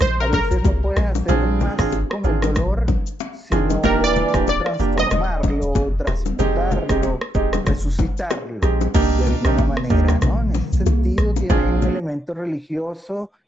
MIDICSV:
0, 0, Header, 1, 6, 480
1, 0, Start_track
1, 0, Tempo, 638298
1, 967, Time_signature, 4, 2, 24, 8
1, 9023, End_track
2, 0, Start_track
2, 0, Title_t, "Synth pluck"
2, 0, Program_c, 0, 84
2, 13, Note_on_c, 0, 72, 97
2, 140, Note_off_c, 0, 72, 0
2, 153, Note_on_c, 0, 70, 84
2, 246, Note_off_c, 0, 70, 0
2, 255, Note_on_c, 0, 70, 85
2, 701, Note_off_c, 0, 70, 0
2, 2896, Note_on_c, 0, 70, 88
2, 3021, Note_off_c, 0, 70, 0
2, 3037, Note_on_c, 0, 74, 101
2, 3368, Note_off_c, 0, 74, 0
2, 3377, Note_on_c, 0, 74, 97
2, 3756, Note_on_c, 0, 75, 107
2, 3762, Note_off_c, 0, 74, 0
2, 4441, Note_off_c, 0, 75, 0
2, 9023, End_track
3, 0, Start_track
3, 0, Title_t, "Grand piano"
3, 0, Program_c, 1, 0
3, 964, Note_on_c, 1, 60, 89
3, 966, Note_on_c, 1, 62, 87
3, 968, Note_on_c, 1, 65, 81
3, 969, Note_on_c, 1, 68, 97
3, 1311, Note_off_c, 1, 60, 0
3, 1312, Note_off_c, 1, 62, 0
3, 1313, Note_off_c, 1, 65, 0
3, 1314, Note_off_c, 1, 68, 0
3, 1344, Note_on_c, 1, 60, 79
3, 1346, Note_on_c, 1, 62, 70
3, 1347, Note_on_c, 1, 65, 69
3, 1348, Note_on_c, 1, 68, 84
3, 1471, Note_off_c, 1, 60, 0
3, 1472, Note_off_c, 1, 62, 0
3, 1473, Note_off_c, 1, 65, 0
3, 1473, Note_off_c, 1, 68, 0
3, 1684, Note_on_c, 1, 60, 69
3, 1686, Note_on_c, 1, 62, 64
3, 1688, Note_on_c, 1, 65, 63
3, 1689, Note_on_c, 1, 68, 74
3, 1843, Note_off_c, 1, 60, 0
3, 1844, Note_off_c, 1, 62, 0
3, 1845, Note_off_c, 1, 65, 0
3, 1845, Note_off_c, 1, 68, 0
3, 2644, Note_on_c, 1, 60, 73
3, 2646, Note_on_c, 1, 62, 67
3, 2648, Note_on_c, 1, 65, 65
3, 2649, Note_on_c, 1, 68, 81
3, 2803, Note_off_c, 1, 60, 0
3, 2804, Note_off_c, 1, 62, 0
3, 2805, Note_off_c, 1, 65, 0
3, 2805, Note_off_c, 1, 68, 0
3, 2883, Note_on_c, 1, 58, 92
3, 2884, Note_on_c, 1, 62, 83
3, 2886, Note_on_c, 1, 65, 86
3, 2888, Note_on_c, 1, 67, 101
3, 3231, Note_off_c, 1, 58, 0
3, 3231, Note_off_c, 1, 62, 0
3, 3232, Note_off_c, 1, 65, 0
3, 3233, Note_off_c, 1, 67, 0
3, 3262, Note_on_c, 1, 58, 73
3, 3264, Note_on_c, 1, 62, 71
3, 3265, Note_on_c, 1, 65, 72
3, 3268, Note_on_c, 1, 67, 85
3, 3390, Note_off_c, 1, 58, 0
3, 3391, Note_off_c, 1, 62, 0
3, 3392, Note_off_c, 1, 65, 0
3, 3393, Note_off_c, 1, 67, 0
3, 3604, Note_on_c, 1, 58, 71
3, 3605, Note_on_c, 1, 62, 63
3, 3607, Note_on_c, 1, 65, 64
3, 3608, Note_on_c, 1, 67, 75
3, 3763, Note_off_c, 1, 58, 0
3, 3763, Note_off_c, 1, 62, 0
3, 3764, Note_off_c, 1, 65, 0
3, 3765, Note_off_c, 1, 67, 0
3, 4804, Note_on_c, 1, 56, 95
3, 4804, Note_on_c, 1, 60, 82
3, 4806, Note_on_c, 1, 63, 84
3, 4808, Note_on_c, 1, 67, 100
3, 5151, Note_off_c, 1, 56, 0
3, 5151, Note_off_c, 1, 60, 0
3, 5152, Note_off_c, 1, 63, 0
3, 5153, Note_off_c, 1, 67, 0
3, 5184, Note_on_c, 1, 56, 75
3, 5185, Note_on_c, 1, 60, 70
3, 5186, Note_on_c, 1, 63, 72
3, 5188, Note_on_c, 1, 67, 80
3, 5311, Note_off_c, 1, 56, 0
3, 5312, Note_off_c, 1, 60, 0
3, 5312, Note_off_c, 1, 63, 0
3, 5313, Note_off_c, 1, 67, 0
3, 5524, Note_on_c, 1, 56, 73
3, 5526, Note_on_c, 1, 60, 63
3, 5527, Note_on_c, 1, 63, 66
3, 5528, Note_on_c, 1, 67, 75
3, 5683, Note_off_c, 1, 56, 0
3, 5684, Note_off_c, 1, 60, 0
3, 5684, Note_off_c, 1, 63, 0
3, 5685, Note_off_c, 1, 67, 0
3, 6485, Note_on_c, 1, 56, 71
3, 6486, Note_on_c, 1, 60, 64
3, 6488, Note_on_c, 1, 63, 62
3, 6489, Note_on_c, 1, 67, 77
3, 6643, Note_off_c, 1, 56, 0
3, 6644, Note_off_c, 1, 60, 0
3, 6645, Note_off_c, 1, 63, 0
3, 6646, Note_off_c, 1, 67, 0
3, 6725, Note_on_c, 1, 58, 91
3, 6727, Note_on_c, 1, 62, 82
3, 6728, Note_on_c, 1, 63, 84
3, 6730, Note_on_c, 1, 67, 105
3, 7072, Note_off_c, 1, 58, 0
3, 7073, Note_off_c, 1, 62, 0
3, 7073, Note_off_c, 1, 63, 0
3, 7074, Note_off_c, 1, 67, 0
3, 7105, Note_on_c, 1, 58, 79
3, 7106, Note_on_c, 1, 62, 70
3, 7108, Note_on_c, 1, 63, 69
3, 7109, Note_on_c, 1, 67, 84
3, 7231, Note_off_c, 1, 58, 0
3, 7232, Note_off_c, 1, 62, 0
3, 7233, Note_off_c, 1, 63, 0
3, 7234, Note_off_c, 1, 67, 0
3, 7444, Note_on_c, 1, 58, 74
3, 7446, Note_on_c, 1, 62, 63
3, 7448, Note_on_c, 1, 63, 67
3, 7449, Note_on_c, 1, 67, 79
3, 7603, Note_off_c, 1, 58, 0
3, 7604, Note_off_c, 1, 62, 0
3, 7605, Note_off_c, 1, 63, 0
3, 7605, Note_off_c, 1, 67, 0
3, 8645, Note_on_c, 1, 60, 94
3, 8646, Note_on_c, 1, 62, 88
3, 8647, Note_on_c, 1, 65, 80
3, 8649, Note_on_c, 1, 68, 97
3, 8991, Note_off_c, 1, 60, 0
3, 8992, Note_off_c, 1, 62, 0
3, 8993, Note_off_c, 1, 65, 0
3, 8994, Note_off_c, 1, 68, 0
3, 9023, End_track
4, 0, Start_track
4, 0, Title_t, "Analog synth pad"
4, 0, Program_c, 2, 89
4, 6726, Note_on_c, 2, 48, 74
4, 6726, Note_on_c, 2, 51, 82
4, 6727, Note_on_c, 2, 58, 70
4, 8627, Note_off_c, 2, 48, 0
4, 8627, Note_off_c, 2, 51, 0
4, 8628, Note_off_c, 2, 58, 0
4, 8645, Note_on_c, 2, 62, 87
4, 8646, Note_on_c, 2, 56, 77
4, 8646, Note_on_c, 2, 58, 71
4, 9023, Note_off_c, 2, 56, 0
4, 9023, Note_off_c, 2, 58, 0
4, 9023, Note_off_c, 2, 62, 0
4, 9023, End_track
5, 0, Start_track
5, 0, Title_t, "Sub bass"
5, 0, Program_c, 3, 38
5, 6, Note_on_c, 3, 34, 97
5, 308, Note_off_c, 3, 34, 0
5, 386, Note_on_c, 3, 34, 93
5, 466, Note_off_c, 3, 34, 0
5, 486, Note_on_c, 3, 36, 89
5, 677, Note_off_c, 3, 36, 0
5, 727, Note_on_c, 3, 34, 93
5, 918, Note_off_c, 3, 34, 0
5, 967, Note_on_c, 3, 34, 108
5, 1268, Note_off_c, 3, 34, 0
5, 1346, Note_on_c, 3, 32, 94
5, 1537, Note_off_c, 3, 32, 0
5, 1686, Note_on_c, 3, 32, 92
5, 1928, Note_on_c, 3, 34, 114
5, 1939, Note_off_c, 3, 32, 0
5, 2229, Note_off_c, 3, 34, 0
5, 2646, Note_on_c, 3, 29, 94
5, 2837, Note_off_c, 3, 29, 0
5, 2886, Note_on_c, 3, 27, 106
5, 3188, Note_off_c, 3, 27, 0
5, 3265, Note_on_c, 3, 26, 99
5, 3457, Note_off_c, 3, 26, 0
5, 3607, Note_on_c, 3, 29, 95
5, 3798, Note_off_c, 3, 29, 0
5, 3846, Note_on_c, 3, 27, 104
5, 4148, Note_off_c, 3, 27, 0
5, 4226, Note_on_c, 3, 27, 88
5, 4306, Note_off_c, 3, 27, 0
5, 4326, Note_on_c, 3, 29, 90
5, 4517, Note_off_c, 3, 29, 0
5, 4567, Note_on_c, 3, 27, 93
5, 4758, Note_off_c, 3, 27, 0
5, 4807, Note_on_c, 3, 29, 99
5, 5108, Note_off_c, 3, 29, 0
5, 5186, Note_on_c, 3, 27, 89
5, 5377, Note_off_c, 3, 27, 0
5, 5526, Note_on_c, 3, 27, 81
5, 5717, Note_off_c, 3, 27, 0
5, 5768, Note_on_c, 3, 29, 117
5, 6069, Note_off_c, 3, 29, 0
5, 6486, Note_on_c, 3, 34, 96
5, 6677, Note_off_c, 3, 34, 0
5, 6727, Note_on_c, 3, 36, 102
5, 7029, Note_off_c, 3, 36, 0
5, 7105, Note_on_c, 3, 34, 92
5, 7296, Note_off_c, 3, 34, 0
5, 7447, Note_on_c, 3, 39, 94
5, 7638, Note_off_c, 3, 39, 0
5, 7687, Note_on_c, 3, 34, 100
5, 7989, Note_off_c, 3, 34, 0
5, 8066, Note_on_c, 3, 34, 92
5, 8146, Note_off_c, 3, 34, 0
5, 8167, Note_on_c, 3, 36, 95
5, 8358, Note_off_c, 3, 36, 0
5, 8407, Note_on_c, 3, 34, 96
5, 8598, Note_off_c, 3, 34, 0
5, 8647, Note_on_c, 3, 34, 110
5, 8949, Note_off_c, 3, 34, 0
5, 9023, End_track
6, 0, Start_track
6, 0, Title_t, "Drums"
6, 2, Note_on_c, 9, 82, 75
6, 4, Note_on_c, 9, 37, 91
6, 15, Note_on_c, 9, 64, 70
6, 77, Note_off_c, 9, 82, 0
6, 80, Note_off_c, 9, 37, 0
6, 91, Note_off_c, 9, 64, 0
6, 247, Note_on_c, 9, 36, 102
6, 247, Note_on_c, 9, 82, 50
6, 250, Note_on_c, 9, 61, 75
6, 322, Note_off_c, 9, 36, 0
6, 322, Note_off_c, 9, 82, 0
6, 325, Note_off_c, 9, 61, 0
6, 386, Note_on_c, 9, 82, 79
6, 461, Note_off_c, 9, 82, 0
6, 486, Note_on_c, 9, 36, 92
6, 486, Note_on_c, 9, 82, 72
6, 491, Note_on_c, 9, 60, 86
6, 561, Note_off_c, 9, 36, 0
6, 561, Note_off_c, 9, 82, 0
6, 566, Note_off_c, 9, 60, 0
6, 726, Note_on_c, 9, 82, 61
6, 727, Note_on_c, 9, 37, 85
6, 735, Note_on_c, 9, 60, 56
6, 801, Note_off_c, 9, 82, 0
6, 802, Note_off_c, 9, 37, 0
6, 810, Note_off_c, 9, 60, 0
6, 865, Note_on_c, 9, 82, 79
6, 866, Note_on_c, 9, 61, 77
6, 941, Note_off_c, 9, 61, 0
6, 941, Note_off_c, 9, 82, 0
6, 967, Note_on_c, 9, 82, 78
6, 972, Note_on_c, 9, 64, 83
6, 1042, Note_off_c, 9, 82, 0
6, 1048, Note_off_c, 9, 64, 0
6, 1208, Note_on_c, 9, 82, 45
6, 1210, Note_on_c, 9, 64, 75
6, 1283, Note_off_c, 9, 82, 0
6, 1286, Note_off_c, 9, 64, 0
6, 1344, Note_on_c, 9, 37, 89
6, 1345, Note_on_c, 9, 82, 81
6, 1346, Note_on_c, 9, 36, 94
6, 1419, Note_off_c, 9, 37, 0
6, 1420, Note_off_c, 9, 82, 0
6, 1422, Note_off_c, 9, 36, 0
6, 1444, Note_on_c, 9, 82, 63
6, 1448, Note_on_c, 9, 60, 76
6, 1519, Note_off_c, 9, 82, 0
6, 1523, Note_off_c, 9, 60, 0
6, 1586, Note_on_c, 9, 37, 92
6, 1662, Note_off_c, 9, 37, 0
6, 1685, Note_on_c, 9, 82, 50
6, 1760, Note_off_c, 9, 82, 0
6, 1823, Note_on_c, 9, 37, 90
6, 1826, Note_on_c, 9, 82, 72
6, 1832, Note_on_c, 9, 61, 71
6, 1898, Note_off_c, 9, 37, 0
6, 1902, Note_off_c, 9, 82, 0
6, 1907, Note_off_c, 9, 61, 0
6, 1922, Note_on_c, 9, 82, 76
6, 1924, Note_on_c, 9, 37, 90
6, 1928, Note_on_c, 9, 36, 95
6, 1934, Note_on_c, 9, 64, 67
6, 1997, Note_off_c, 9, 82, 0
6, 2000, Note_off_c, 9, 37, 0
6, 2003, Note_off_c, 9, 36, 0
6, 2009, Note_off_c, 9, 64, 0
6, 2167, Note_on_c, 9, 36, 98
6, 2167, Note_on_c, 9, 82, 50
6, 2169, Note_on_c, 9, 61, 70
6, 2242, Note_off_c, 9, 36, 0
6, 2243, Note_off_c, 9, 82, 0
6, 2244, Note_off_c, 9, 61, 0
6, 2306, Note_on_c, 9, 82, 74
6, 2381, Note_off_c, 9, 82, 0
6, 2406, Note_on_c, 9, 82, 70
6, 2409, Note_on_c, 9, 60, 89
6, 2481, Note_off_c, 9, 82, 0
6, 2485, Note_off_c, 9, 60, 0
6, 2646, Note_on_c, 9, 37, 82
6, 2646, Note_on_c, 9, 82, 59
6, 2654, Note_on_c, 9, 60, 59
6, 2721, Note_off_c, 9, 37, 0
6, 2721, Note_off_c, 9, 82, 0
6, 2729, Note_off_c, 9, 60, 0
6, 2784, Note_on_c, 9, 82, 79
6, 2786, Note_on_c, 9, 61, 75
6, 2859, Note_off_c, 9, 82, 0
6, 2861, Note_off_c, 9, 61, 0
6, 2884, Note_on_c, 9, 82, 77
6, 2886, Note_on_c, 9, 36, 101
6, 2892, Note_on_c, 9, 64, 80
6, 2959, Note_off_c, 9, 82, 0
6, 2961, Note_off_c, 9, 36, 0
6, 2967, Note_off_c, 9, 64, 0
6, 3127, Note_on_c, 9, 82, 44
6, 3130, Note_on_c, 9, 64, 75
6, 3202, Note_off_c, 9, 82, 0
6, 3205, Note_off_c, 9, 64, 0
6, 3263, Note_on_c, 9, 37, 92
6, 3264, Note_on_c, 9, 82, 75
6, 3266, Note_on_c, 9, 36, 99
6, 3338, Note_off_c, 9, 37, 0
6, 3339, Note_off_c, 9, 82, 0
6, 3341, Note_off_c, 9, 36, 0
6, 3364, Note_on_c, 9, 82, 65
6, 3367, Note_on_c, 9, 60, 76
6, 3439, Note_off_c, 9, 82, 0
6, 3443, Note_off_c, 9, 60, 0
6, 3505, Note_on_c, 9, 37, 92
6, 3580, Note_off_c, 9, 37, 0
6, 3604, Note_on_c, 9, 82, 52
6, 3680, Note_off_c, 9, 82, 0
6, 3742, Note_on_c, 9, 37, 87
6, 3746, Note_on_c, 9, 82, 69
6, 3752, Note_on_c, 9, 61, 69
6, 3817, Note_off_c, 9, 37, 0
6, 3821, Note_off_c, 9, 82, 0
6, 3828, Note_off_c, 9, 61, 0
6, 3842, Note_on_c, 9, 82, 75
6, 3844, Note_on_c, 9, 37, 92
6, 3855, Note_on_c, 9, 64, 75
6, 3917, Note_off_c, 9, 82, 0
6, 3920, Note_off_c, 9, 37, 0
6, 3930, Note_off_c, 9, 64, 0
6, 4086, Note_on_c, 9, 36, 96
6, 4087, Note_on_c, 9, 82, 51
6, 4090, Note_on_c, 9, 61, 75
6, 4161, Note_off_c, 9, 36, 0
6, 4162, Note_off_c, 9, 82, 0
6, 4165, Note_off_c, 9, 61, 0
6, 4225, Note_on_c, 9, 82, 76
6, 4301, Note_off_c, 9, 82, 0
6, 4326, Note_on_c, 9, 36, 90
6, 4326, Note_on_c, 9, 82, 72
6, 4330, Note_on_c, 9, 60, 88
6, 4401, Note_off_c, 9, 36, 0
6, 4401, Note_off_c, 9, 82, 0
6, 4406, Note_off_c, 9, 60, 0
6, 4566, Note_on_c, 9, 82, 59
6, 4567, Note_on_c, 9, 37, 83
6, 4575, Note_on_c, 9, 60, 54
6, 4642, Note_off_c, 9, 37, 0
6, 4642, Note_off_c, 9, 82, 0
6, 4650, Note_off_c, 9, 60, 0
6, 4705, Note_on_c, 9, 82, 81
6, 4706, Note_on_c, 9, 61, 73
6, 4781, Note_off_c, 9, 61, 0
6, 4781, Note_off_c, 9, 82, 0
6, 4807, Note_on_c, 9, 82, 78
6, 4812, Note_on_c, 9, 64, 78
6, 4882, Note_off_c, 9, 82, 0
6, 4887, Note_off_c, 9, 64, 0
6, 5048, Note_on_c, 9, 82, 46
6, 5050, Note_on_c, 9, 64, 74
6, 5123, Note_off_c, 9, 82, 0
6, 5125, Note_off_c, 9, 64, 0
6, 5184, Note_on_c, 9, 37, 88
6, 5185, Note_on_c, 9, 82, 78
6, 5186, Note_on_c, 9, 36, 93
6, 5259, Note_off_c, 9, 37, 0
6, 5260, Note_off_c, 9, 82, 0
6, 5261, Note_off_c, 9, 36, 0
6, 5285, Note_on_c, 9, 82, 64
6, 5287, Note_on_c, 9, 60, 76
6, 5360, Note_off_c, 9, 82, 0
6, 5363, Note_off_c, 9, 60, 0
6, 5425, Note_on_c, 9, 37, 93
6, 5500, Note_off_c, 9, 37, 0
6, 5524, Note_on_c, 9, 82, 51
6, 5526, Note_on_c, 9, 36, 87
6, 5600, Note_off_c, 9, 82, 0
6, 5602, Note_off_c, 9, 36, 0
6, 5662, Note_on_c, 9, 37, 89
6, 5666, Note_on_c, 9, 82, 69
6, 5673, Note_on_c, 9, 61, 71
6, 5737, Note_off_c, 9, 37, 0
6, 5741, Note_off_c, 9, 82, 0
6, 5748, Note_off_c, 9, 61, 0
6, 5762, Note_on_c, 9, 82, 73
6, 5765, Note_on_c, 9, 37, 90
6, 5768, Note_on_c, 9, 36, 96
6, 5775, Note_on_c, 9, 64, 72
6, 5838, Note_off_c, 9, 82, 0
6, 5840, Note_off_c, 9, 37, 0
6, 5843, Note_off_c, 9, 36, 0
6, 5850, Note_off_c, 9, 64, 0
6, 6007, Note_on_c, 9, 36, 95
6, 6008, Note_on_c, 9, 82, 50
6, 6010, Note_on_c, 9, 61, 75
6, 6082, Note_off_c, 9, 36, 0
6, 6084, Note_off_c, 9, 82, 0
6, 6086, Note_off_c, 9, 61, 0
6, 6146, Note_on_c, 9, 82, 77
6, 6221, Note_off_c, 9, 82, 0
6, 6246, Note_on_c, 9, 37, 93
6, 6246, Note_on_c, 9, 82, 71
6, 6250, Note_on_c, 9, 60, 81
6, 6321, Note_off_c, 9, 37, 0
6, 6322, Note_off_c, 9, 82, 0
6, 6325, Note_off_c, 9, 60, 0
6, 6486, Note_on_c, 9, 82, 59
6, 6487, Note_on_c, 9, 37, 82
6, 6495, Note_on_c, 9, 60, 57
6, 6562, Note_off_c, 9, 37, 0
6, 6562, Note_off_c, 9, 82, 0
6, 6570, Note_off_c, 9, 60, 0
6, 6626, Note_on_c, 9, 82, 79
6, 6627, Note_on_c, 9, 60, 55
6, 6627, Note_on_c, 9, 61, 73
6, 6701, Note_off_c, 9, 82, 0
6, 6702, Note_off_c, 9, 60, 0
6, 6702, Note_off_c, 9, 61, 0
6, 6726, Note_on_c, 9, 82, 75
6, 6727, Note_on_c, 9, 36, 100
6, 6727, Note_on_c, 9, 49, 91
6, 6734, Note_on_c, 9, 64, 84
6, 6802, Note_off_c, 9, 49, 0
6, 6802, Note_off_c, 9, 82, 0
6, 6803, Note_off_c, 9, 36, 0
6, 6809, Note_off_c, 9, 64, 0
6, 6968, Note_on_c, 9, 82, 45
6, 6971, Note_on_c, 9, 64, 73
6, 7043, Note_off_c, 9, 82, 0
6, 7046, Note_off_c, 9, 64, 0
6, 7104, Note_on_c, 9, 37, 88
6, 7105, Note_on_c, 9, 82, 79
6, 7179, Note_off_c, 9, 37, 0
6, 7180, Note_off_c, 9, 82, 0
6, 7204, Note_on_c, 9, 82, 64
6, 7208, Note_on_c, 9, 36, 95
6, 7209, Note_on_c, 9, 60, 76
6, 7279, Note_off_c, 9, 82, 0
6, 7283, Note_off_c, 9, 36, 0
6, 7284, Note_off_c, 9, 60, 0
6, 7346, Note_on_c, 9, 37, 92
6, 7421, Note_off_c, 9, 37, 0
6, 7445, Note_on_c, 9, 82, 51
6, 7447, Note_on_c, 9, 36, 91
6, 7521, Note_off_c, 9, 82, 0
6, 7522, Note_off_c, 9, 36, 0
6, 7584, Note_on_c, 9, 37, 90
6, 7587, Note_on_c, 9, 82, 74
6, 7593, Note_on_c, 9, 61, 70
6, 7659, Note_off_c, 9, 37, 0
6, 7662, Note_off_c, 9, 82, 0
6, 7669, Note_off_c, 9, 61, 0
6, 7683, Note_on_c, 9, 82, 74
6, 7686, Note_on_c, 9, 37, 89
6, 7695, Note_on_c, 9, 64, 72
6, 7759, Note_off_c, 9, 82, 0
6, 7761, Note_off_c, 9, 37, 0
6, 7770, Note_off_c, 9, 64, 0
6, 7928, Note_on_c, 9, 82, 50
6, 7930, Note_on_c, 9, 61, 76
6, 8004, Note_off_c, 9, 82, 0
6, 8005, Note_off_c, 9, 61, 0
6, 8068, Note_on_c, 9, 82, 73
6, 8143, Note_off_c, 9, 82, 0
6, 8168, Note_on_c, 9, 82, 73
6, 8171, Note_on_c, 9, 60, 84
6, 8243, Note_off_c, 9, 82, 0
6, 8246, Note_off_c, 9, 60, 0
6, 8407, Note_on_c, 9, 37, 87
6, 8407, Note_on_c, 9, 82, 58
6, 8482, Note_off_c, 9, 37, 0
6, 8482, Note_off_c, 9, 82, 0
6, 8546, Note_on_c, 9, 60, 54
6, 8546, Note_on_c, 9, 61, 74
6, 8546, Note_on_c, 9, 82, 79
6, 8621, Note_off_c, 9, 60, 0
6, 8621, Note_off_c, 9, 61, 0
6, 8621, Note_off_c, 9, 82, 0
6, 8647, Note_on_c, 9, 36, 99
6, 8647, Note_on_c, 9, 82, 77
6, 8653, Note_on_c, 9, 64, 83
6, 8722, Note_off_c, 9, 36, 0
6, 8722, Note_off_c, 9, 82, 0
6, 8728, Note_off_c, 9, 64, 0
6, 8888, Note_on_c, 9, 82, 45
6, 8890, Note_on_c, 9, 64, 76
6, 8963, Note_off_c, 9, 82, 0
6, 8965, Note_off_c, 9, 64, 0
6, 9023, End_track
0, 0, End_of_file